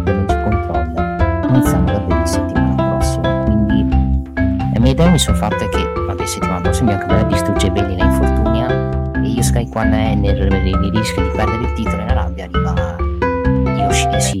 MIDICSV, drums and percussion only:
0, 0, Header, 1, 2, 480
1, 0, Start_track
1, 0, Tempo, 453515
1, 2715, Time_signature, 12, 3, 24, 8
1, 15169, End_track
2, 0, Start_track
2, 0, Title_t, "Djembe"
2, 196, Note_on_c, 9, 63, 53
2, 302, Note_off_c, 9, 63, 0
2, 309, Note_on_c, 9, 64, 72
2, 415, Note_off_c, 9, 64, 0
2, 430, Note_on_c, 9, 62, 53
2, 536, Note_off_c, 9, 62, 0
2, 550, Note_on_c, 9, 63, 65
2, 656, Note_off_c, 9, 63, 0
2, 791, Note_on_c, 9, 62, 67
2, 791, Note_on_c, 9, 64, 66
2, 896, Note_off_c, 9, 62, 0
2, 896, Note_off_c, 9, 64, 0
2, 1027, Note_on_c, 9, 62, 20
2, 1027, Note_on_c, 9, 63, 69
2, 1132, Note_off_c, 9, 62, 0
2, 1132, Note_off_c, 9, 63, 0
2, 1261, Note_on_c, 9, 62, 77
2, 1261, Note_on_c, 9, 64, 73
2, 1367, Note_off_c, 9, 62, 0
2, 1367, Note_off_c, 9, 64, 0
2, 1387, Note_on_c, 9, 63, 48
2, 1493, Note_off_c, 9, 63, 0
2, 1628, Note_on_c, 9, 62, 46
2, 1734, Note_off_c, 9, 62, 0
2, 1745, Note_on_c, 9, 63, 70
2, 1745, Note_on_c, 9, 64, 64
2, 1851, Note_off_c, 9, 63, 0
2, 1851, Note_off_c, 9, 64, 0
2, 1985, Note_on_c, 9, 62, 64
2, 2091, Note_off_c, 9, 62, 0
2, 2224, Note_on_c, 9, 62, 19
2, 2224, Note_on_c, 9, 63, 65
2, 2224, Note_on_c, 9, 64, 69
2, 2329, Note_off_c, 9, 62, 0
2, 2329, Note_off_c, 9, 63, 0
2, 2329, Note_off_c, 9, 64, 0
2, 2466, Note_on_c, 9, 62, 63
2, 2571, Note_off_c, 9, 62, 0
2, 2591, Note_on_c, 9, 63, 51
2, 2697, Note_off_c, 9, 63, 0
2, 2710, Note_on_c, 9, 64, 65
2, 2815, Note_off_c, 9, 64, 0
2, 2829, Note_on_c, 9, 62, 54
2, 2935, Note_off_c, 9, 62, 0
2, 3073, Note_on_c, 9, 63, 54
2, 3179, Note_off_c, 9, 63, 0
2, 3192, Note_on_c, 9, 64, 65
2, 3298, Note_off_c, 9, 64, 0
2, 3309, Note_on_c, 9, 62, 51
2, 3415, Note_off_c, 9, 62, 0
2, 3435, Note_on_c, 9, 63, 63
2, 3541, Note_off_c, 9, 63, 0
2, 3670, Note_on_c, 9, 62, 58
2, 3670, Note_on_c, 9, 64, 59
2, 3776, Note_off_c, 9, 62, 0
2, 3776, Note_off_c, 9, 64, 0
2, 3908, Note_on_c, 9, 62, 22
2, 3908, Note_on_c, 9, 63, 69
2, 4013, Note_off_c, 9, 62, 0
2, 4013, Note_off_c, 9, 63, 0
2, 4146, Note_on_c, 9, 62, 74
2, 4146, Note_on_c, 9, 64, 73
2, 4252, Note_off_c, 9, 62, 0
2, 4252, Note_off_c, 9, 64, 0
2, 4267, Note_on_c, 9, 63, 50
2, 4373, Note_off_c, 9, 63, 0
2, 4506, Note_on_c, 9, 62, 50
2, 4612, Note_off_c, 9, 62, 0
2, 4627, Note_on_c, 9, 63, 66
2, 4627, Note_on_c, 9, 64, 63
2, 4733, Note_off_c, 9, 63, 0
2, 4733, Note_off_c, 9, 64, 0
2, 4870, Note_on_c, 9, 62, 62
2, 4976, Note_off_c, 9, 62, 0
2, 5110, Note_on_c, 9, 62, 21
2, 5110, Note_on_c, 9, 63, 62
2, 5110, Note_on_c, 9, 64, 63
2, 5216, Note_off_c, 9, 62, 0
2, 5216, Note_off_c, 9, 63, 0
2, 5216, Note_off_c, 9, 64, 0
2, 5353, Note_on_c, 9, 62, 62
2, 5459, Note_off_c, 9, 62, 0
2, 5478, Note_on_c, 9, 63, 50
2, 5584, Note_off_c, 9, 63, 0
2, 5593, Note_on_c, 9, 64, 70
2, 5699, Note_off_c, 9, 64, 0
2, 5707, Note_on_c, 9, 62, 53
2, 5813, Note_off_c, 9, 62, 0
2, 5953, Note_on_c, 9, 63, 56
2, 6059, Note_off_c, 9, 63, 0
2, 6064, Note_on_c, 9, 64, 71
2, 6170, Note_off_c, 9, 64, 0
2, 6189, Note_on_c, 9, 62, 55
2, 6295, Note_off_c, 9, 62, 0
2, 6309, Note_on_c, 9, 63, 72
2, 6415, Note_off_c, 9, 63, 0
2, 6545, Note_on_c, 9, 62, 64
2, 6651, Note_off_c, 9, 62, 0
2, 6787, Note_on_c, 9, 62, 23
2, 6787, Note_on_c, 9, 63, 72
2, 6893, Note_off_c, 9, 62, 0
2, 6893, Note_off_c, 9, 63, 0
2, 7030, Note_on_c, 9, 62, 71
2, 7030, Note_on_c, 9, 64, 75
2, 7136, Note_off_c, 9, 62, 0
2, 7136, Note_off_c, 9, 64, 0
2, 7156, Note_on_c, 9, 63, 52
2, 7261, Note_off_c, 9, 63, 0
2, 7397, Note_on_c, 9, 62, 48
2, 7503, Note_off_c, 9, 62, 0
2, 7522, Note_on_c, 9, 63, 67
2, 7522, Note_on_c, 9, 64, 65
2, 7628, Note_off_c, 9, 63, 0
2, 7628, Note_off_c, 9, 64, 0
2, 7766, Note_on_c, 9, 62, 67
2, 7872, Note_off_c, 9, 62, 0
2, 8005, Note_on_c, 9, 62, 22
2, 8005, Note_on_c, 9, 63, 64
2, 8005, Note_on_c, 9, 64, 67
2, 8111, Note_off_c, 9, 62, 0
2, 8111, Note_off_c, 9, 63, 0
2, 8111, Note_off_c, 9, 64, 0
2, 8245, Note_on_c, 9, 62, 66
2, 8351, Note_off_c, 9, 62, 0
2, 8365, Note_on_c, 9, 63, 52
2, 8471, Note_off_c, 9, 63, 0
2, 8492, Note_on_c, 9, 62, 21
2, 8492, Note_on_c, 9, 64, 68
2, 8598, Note_off_c, 9, 62, 0
2, 8598, Note_off_c, 9, 64, 0
2, 8615, Note_on_c, 9, 62, 55
2, 8721, Note_off_c, 9, 62, 0
2, 8847, Note_on_c, 9, 63, 56
2, 8953, Note_off_c, 9, 63, 0
2, 8964, Note_on_c, 9, 64, 66
2, 9070, Note_off_c, 9, 64, 0
2, 9090, Note_on_c, 9, 62, 54
2, 9196, Note_off_c, 9, 62, 0
2, 9212, Note_on_c, 9, 63, 63
2, 9318, Note_off_c, 9, 63, 0
2, 9333, Note_on_c, 9, 62, 19
2, 9439, Note_off_c, 9, 62, 0
2, 9448, Note_on_c, 9, 62, 68
2, 9448, Note_on_c, 9, 64, 63
2, 9553, Note_off_c, 9, 62, 0
2, 9553, Note_off_c, 9, 64, 0
2, 9568, Note_on_c, 9, 62, 20
2, 9674, Note_off_c, 9, 62, 0
2, 9686, Note_on_c, 9, 63, 75
2, 9792, Note_off_c, 9, 63, 0
2, 9928, Note_on_c, 9, 62, 71
2, 9928, Note_on_c, 9, 64, 70
2, 10034, Note_off_c, 9, 62, 0
2, 10034, Note_off_c, 9, 64, 0
2, 10051, Note_on_c, 9, 62, 23
2, 10051, Note_on_c, 9, 63, 52
2, 10156, Note_off_c, 9, 62, 0
2, 10156, Note_off_c, 9, 63, 0
2, 10294, Note_on_c, 9, 62, 48
2, 10400, Note_off_c, 9, 62, 0
2, 10410, Note_on_c, 9, 62, 21
2, 10410, Note_on_c, 9, 63, 67
2, 10410, Note_on_c, 9, 64, 68
2, 10516, Note_off_c, 9, 62, 0
2, 10516, Note_off_c, 9, 63, 0
2, 10516, Note_off_c, 9, 64, 0
2, 10645, Note_on_c, 9, 62, 63
2, 10751, Note_off_c, 9, 62, 0
2, 10888, Note_on_c, 9, 63, 64
2, 10888, Note_on_c, 9, 64, 65
2, 10994, Note_off_c, 9, 63, 0
2, 10994, Note_off_c, 9, 64, 0
2, 11130, Note_on_c, 9, 62, 62
2, 11236, Note_off_c, 9, 62, 0
2, 11247, Note_on_c, 9, 63, 47
2, 11353, Note_off_c, 9, 63, 0
2, 11361, Note_on_c, 9, 64, 65
2, 11467, Note_off_c, 9, 64, 0
2, 11481, Note_on_c, 9, 62, 48
2, 11587, Note_off_c, 9, 62, 0
2, 11719, Note_on_c, 9, 63, 54
2, 11825, Note_off_c, 9, 63, 0
2, 11841, Note_on_c, 9, 64, 65
2, 11947, Note_off_c, 9, 64, 0
2, 11959, Note_on_c, 9, 62, 51
2, 12065, Note_off_c, 9, 62, 0
2, 12079, Note_on_c, 9, 63, 68
2, 12185, Note_off_c, 9, 63, 0
2, 12317, Note_on_c, 9, 62, 65
2, 12317, Note_on_c, 9, 64, 59
2, 12423, Note_off_c, 9, 62, 0
2, 12423, Note_off_c, 9, 64, 0
2, 12560, Note_on_c, 9, 62, 22
2, 12560, Note_on_c, 9, 63, 76
2, 12666, Note_off_c, 9, 62, 0
2, 12666, Note_off_c, 9, 63, 0
2, 12799, Note_on_c, 9, 62, 77
2, 12799, Note_on_c, 9, 64, 74
2, 12905, Note_off_c, 9, 62, 0
2, 12905, Note_off_c, 9, 64, 0
2, 12919, Note_on_c, 9, 63, 56
2, 13025, Note_off_c, 9, 63, 0
2, 13161, Note_on_c, 9, 62, 51
2, 13267, Note_off_c, 9, 62, 0
2, 13278, Note_on_c, 9, 63, 71
2, 13278, Note_on_c, 9, 64, 70
2, 13384, Note_off_c, 9, 63, 0
2, 13384, Note_off_c, 9, 64, 0
2, 13518, Note_on_c, 9, 62, 70
2, 13624, Note_off_c, 9, 62, 0
2, 13754, Note_on_c, 9, 62, 22
2, 13754, Note_on_c, 9, 63, 66
2, 13754, Note_on_c, 9, 64, 71
2, 13860, Note_off_c, 9, 62, 0
2, 13860, Note_off_c, 9, 63, 0
2, 13860, Note_off_c, 9, 64, 0
2, 13996, Note_on_c, 9, 62, 69
2, 14102, Note_off_c, 9, 62, 0
2, 14117, Note_on_c, 9, 63, 55
2, 14223, Note_off_c, 9, 63, 0
2, 14232, Note_on_c, 9, 64, 75
2, 14338, Note_off_c, 9, 64, 0
2, 14353, Note_on_c, 9, 62, 58
2, 14458, Note_off_c, 9, 62, 0
2, 14588, Note_on_c, 9, 63, 59
2, 14694, Note_off_c, 9, 63, 0
2, 14717, Note_on_c, 9, 64, 74
2, 14823, Note_off_c, 9, 64, 0
2, 14834, Note_on_c, 9, 62, 53
2, 14940, Note_off_c, 9, 62, 0
2, 14953, Note_on_c, 9, 63, 76
2, 15059, Note_off_c, 9, 63, 0
2, 15169, End_track
0, 0, End_of_file